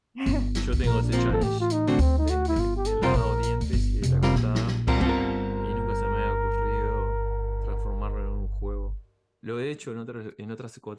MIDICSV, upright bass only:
0, 0, Header, 1, 2, 480
1, 0, Start_track
1, 0, Key_signature, -2, "minor"
1, 0, Tempo, 288046
1, 433, Time_signature, 4, 2, 24, 8
1, 5234, Tempo, 302267
1, 7154, Tempo, 335383
1, 14805, End_track
2, 0, Start_track
2, 0, Title_t, "Upright bass"
2, 0, Program_c, 0, 32
2, 434, Note_on_c, 0, 31, 81
2, 1345, Note_off_c, 0, 31, 0
2, 1391, Note_on_c, 0, 34, 79
2, 2110, Note_off_c, 0, 34, 0
2, 2152, Note_on_c, 0, 32, 64
2, 2332, Note_off_c, 0, 32, 0
2, 2346, Note_on_c, 0, 33, 82
2, 3260, Note_off_c, 0, 33, 0
2, 3305, Note_on_c, 0, 38, 92
2, 4217, Note_off_c, 0, 38, 0
2, 4264, Note_on_c, 0, 31, 82
2, 4987, Note_off_c, 0, 31, 0
2, 5024, Note_on_c, 0, 29, 73
2, 5208, Note_off_c, 0, 29, 0
2, 5222, Note_on_c, 0, 34, 81
2, 5930, Note_off_c, 0, 34, 0
2, 5973, Note_on_c, 0, 38, 71
2, 6152, Note_off_c, 0, 38, 0
2, 6173, Note_on_c, 0, 31, 82
2, 6623, Note_off_c, 0, 31, 0
2, 6631, Note_on_c, 0, 29, 79
2, 7104, Note_off_c, 0, 29, 0
2, 7139, Note_on_c, 0, 34, 88
2, 8033, Note_off_c, 0, 34, 0
2, 8086, Note_on_c, 0, 31, 84
2, 13678, Note_off_c, 0, 31, 0
2, 14805, End_track
0, 0, End_of_file